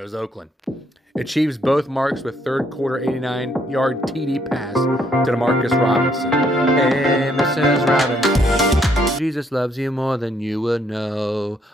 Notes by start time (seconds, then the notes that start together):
0.67 D4, kick
0.79 F5
0.88 G4
0.97 A#4
1.15 kick
1.63 kick
2.11 kick
2.59 kick
3.07 kick
3.55 kick
4.03 kick
4.27 C4
4.51 kick
4.75 C3 C4 F4 G4 A#4 F5
4.99 kick
5.12 C3 C4 F4 G4 A#4 F5
5.47 C3 C4 F4 G4 A#4 F5, kick
5.71 C3 C4 F4 G4 A#4 F5
5.95 C3 C4 F4 G4 A#4 F5, kick
6.32 D3 D4 F4 A4 C5 F5
6.43 kick
6.61 A4
6.67 D3 D4 F4 A4 C5 F5
6.90 D5, kick
7.04 D3 D4 F4 A4 C5 F5
7.39 D3 D4 F4 A4 C5 F5, kick
7.63 D3 D4 F4 A4 C5 F5
7.76 kick
7.87 D3 D4 F4 A4 C5 F5, kick
8.00 clap
8.24 G3 D4 F4 G4 A#4 F5, clap
8.35 G1 D4, kick, closed hi-hat, crash
8.59 G3 D4 F4 G4 A#4 F5, open hi-hat
8.67 A#4
8.72 D2, closed hi-hat
8.83 kick, clap, closed hi-hat
8.96 G3 D4 F4 G4 A#4 F5, closed hi-hat
9.07 open hi-hat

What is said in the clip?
was Oakland. Achieves both marks with third quarter 89 yard TD pass to Demarcus Robinson. Hey, Mrs. Robinson, Jesus loves you more than you would know.